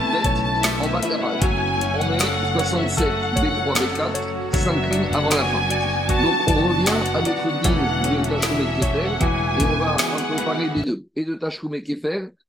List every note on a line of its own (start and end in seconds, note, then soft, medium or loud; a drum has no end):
0.00 4.49 C#3 medium
0.00 0.64 A3 medium
0.00 4.50 A3 medium
0.00 1.39 B3 medium
0.00 0.64 C#4 medium
0.00 0.64 E4 medium
0.00 1.03 E4 medium
0.00 1.38 E4 medium
0.00 0.64 B4 medium
0.00 0.24 C#5 medium
0.00 0.42 A5 loud
0.24 0.99 B1 medium
0.24 1.38 C#5 medium
0.24 kick medium
0.24 closed hi-hat medium
0.43 0.62 A5 medium
0.63 1.39 A3 medium
0.63 1.03 A3 medium
0.63 1.03 C#4 medium
0.63 1.03 E4 medium
0.63 1.02 B4 medium
0.63 1.22 E5 medium
0.63 snare loud
0.63 closed hi-hat medium
0.63 tambourine medium
0.83 closed hi-hat soft
1.03 1.42 C#4 soft
1.03 1.41 E4 medium
1.03 1.42 E4 soft
1.03 1.42 B4 soft
1.03 closed hi-hat medium
1.21 1.41 F#5 medium
1.41 4.49 F#1 medium
1.41 1.81 F#2 medium
1.41 1.81 C#3 medium
1.41 4.50 F#3 medium
1.41 7.62 F#3 medium
1.41 1.81 F#3 medium
1.41 1.81 A3 medium
1.41 1.81 C#4 medium
1.41 7.62 F#4 medium
1.41 1.80 F#4 medium
1.41 2.00 G#5 loud
1.41 kick loud
1.41 closed hi-hat loud
1.80 2.20 F#3 soft
1.80 2.20 A3 soft
1.80 3.32 C#4 medium
1.80 2.20 C#4 medium
1.80 2.20 F#4 medium
1.80 closed hi-hat medium
1.98 2.77 F#5 medium
1.98 closed hi-hat soft
2.19 2.59 F#2 medium
2.19 2.59 C#3 medium
2.19 2.59 F#3 medium
2.19 2.58 A3 medium
2.19 2.58 C#4 medium
2.19 2.57 F#4 medium
2.19 2.96 A4 medium
2.19 snare loud
2.19 closed hi-hat medium
2.19 tambourine medium
2.58 2.96 F#3 soft
2.58 2.96 A3 soft
2.58 2.97 C#4 soft
2.58 2.97 F#4 medium
2.58 3.34 C#5 medium
2.58 closed hi-hat medium
2.77 2.97 E5 medium
2.97 3.75 F#3 medium
2.97 3.74 A3 medium
2.97 3.74 C#4 medium
2.97 3.76 F#4 medium
2.97 3.74 A4 medium
2.97 4.10 F#5 medium
2.97 kick medium
2.97 closed hi-hat medium
3.36 4.13 C#5 medium
3.36 kick medium
3.36 closed hi-hat medium
3.74 4.14 F#2 medium
3.74 4.14 C#3 medium
3.74 4.14 F#3 medium
3.74 4.14 A3 medium
3.74 4.13 C#4 medium
3.74 4.13 F#4 medium
3.74 4.51 A4 medium
3.74 snare loud
3.74 closed hi-hat medium
3.74 tambourine medium
3.95 closed hi-hat medium
4.14 4.51 F#3 medium
4.14 4.53 A3 medium
4.14 4.53 C#4 medium
4.14 4.53 F#4 medium
4.14 4.52 C#5 medium
4.14 closed hi-hat medium
4.53 5.08 F#1 medium
4.53 7.62 D3 medium
4.53 4.92 F#3 medium
4.53 7.61 F#3 medium
4.53 4.92 B3 medium
4.53 7.62 B3 medium
4.53 4.92 D4 medium
4.53 4.91 F#4 medium
4.53 5.09 E5 medium
4.53 kick loud
4.53 closed hi-hat loud
4.91 5.29 B3 soft
4.91 6.43 D4 medium
4.91 5.30 D4 soft
4.91 5.30 F#4 medium
4.91 closed hi-hat medium
5.11 6.24 F#1 loud
5.11 5.32 F#5 medium
5.11 closed hi-hat soft
5.30 5.70 F#3 medium
5.30 5.70 B3 medium
5.30 5.69 D4 medium
5.30 6.08 F#4 medium
5.30 5.68 F#4 medium
5.30 6.06 G#5 loud
5.30 snare loud
5.30 closed hi-hat medium
5.30 tambourine medium
5.69 6.08 B3 soft
5.69 6.08 D4 soft
5.69 6.09 F#4 medium
5.69 6.47 D5 medium
5.69 closed hi-hat medium
6.08 6.85 F#3 medium
6.08 6.85 B3 medium
6.08 6.86 D4 medium
6.08 6.86 F#4 medium
6.08 6.69 A5 loud
6.08 kick medium
6.08 closed hi-hat medium
6.48 7.22 F#1 medium
6.48 7.25 D5 medium
6.48 kick medium
6.48 closed hi-hat medium
6.70 6.87 A5 loud
6.86 7.26 F#3 medium
6.86 7.26 B3 medium
6.86 7.25 D4 medium
6.86 7.63 F#4 medium
6.86 7.24 F#4 medium
6.86 7.47 F#5 medium
6.86 snare loud
6.86 closed hi-hat medium
6.86 tambourine medium
7.06 closed hi-hat medium
7.25 7.64 B3 soft
7.25 7.64 D4 soft
7.25 7.65 F#4 medium
7.25 7.64 D5 medium
7.25 closed hi-hat medium
7.48 7.65 F#5 medium
7.64 9.17 E1 loud
7.64 8.03 E3 medium
7.64 9.17 E3 medium
7.64 8.04 A3 medium
7.64 8.03 C#4 medium
7.64 8.02 A4 medium
7.64 kick loud
7.64 closed hi-hat loud
7.68 8.21 F#5 medium
8.03 8.42 A3 soft
8.03 8.42 C#4 soft
8.03 9.18 C#4 medium
8.03 8.43 A4 medium
8.03 closed hi-hat medium
8.24 9.03 E5 medium
8.24 closed hi-hat soft
8.42 8.82 E3 medium
8.42 8.82 A3 medium
8.42 8.81 C#4 medium
8.42 9.19 E4 medium
8.42 8.80 A4 medium
8.42 snare loud
8.42 closed hi-hat medium
8.42 tambourine medium
8.81 9.20 A3 soft
8.81 9.20 C#4 medium
8.81 9.21 A4 medium
8.81 9.20 C#5 medium
8.81 kick medium
8.81 closed hi-hat medium
9.05 9.23 F#5 medium
9.20 9.95 E1 medium
9.20 10.73 E3 medium
9.20 9.98 G#3 medium
9.20 9.98 B3 medium
9.20 9.99 E4 medium
9.20 9.99 F#4 medium
9.20 10.39 G#5 medium
9.20 kick medium
9.20 closed hi-hat medium
9.60 10.73 B3 medium
9.60 kick medium
9.60 closed hi-hat medium
9.98 10.37 E3 medium
9.98 10.38 G#3 medium
9.98 10.38 B3 medium
9.98 10.37 E4 medium
9.98 10.36 F#4 medium
9.98 10.74 G#4 medium
9.98 10.74 F#5 medium
9.98 snare loud
9.98 closed hi-hat medium
9.98 tambourine medium
10.18 closed hi-hat soft
10.37 10.77 B3 soft
10.37 10.77 E4 soft
10.37 10.77 F#4 medium
10.37 10.76 B4 medium
10.37 closed hi-hat medium
10.77 10.84 A1 medium
10.77 10.84 E5 medium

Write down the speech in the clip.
Bet, en bas de la page. On est 67, B3, B4, 5 lignes avant la fin. Donc on revient à notre din de Tashkoum et Kefer, et on va un peu parler des deux, et de Tashkoum et Kefer,